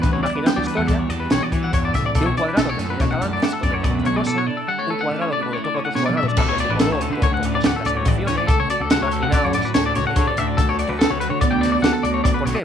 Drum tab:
CC |------------------------------|------------------------------|------------------------------|x-----------------------------|
HH |x--x--x--x--x--x--x--x--x--x--|x--x--x--x--x--x--x--x--x--x--|------------------------------|---x--x--x--x--x--x--x--x--x--|
SD |------o-----------o--------o--|------o--o--o-----o-----------|------------------------o-----|------o-----------o--------o--|
T2 |------------------------------|------------------------------|--------------------------o---|------------------------------|
FT |------------------------------|------------------------------|----------------------------o-|------------------------------|
BD |o-----------o--------o--o--o--|o-----------o--------o--o-----|------------------------------|o-----------o-----------o-----|

CC |------------------------------|------------------------------|
HH |x--x--x--x--x--x--x--x--x--x--|x--x--x--x--x--x--x--x--x--x--|
SD |------o-----o-----o--o--------|------o--------o--o--------o--|
T2 |------------------------------|------------------------------|
FT |------------------------------|------------------------------|
BD |o-----------o-----------o-----|o-----------o-----------o-----|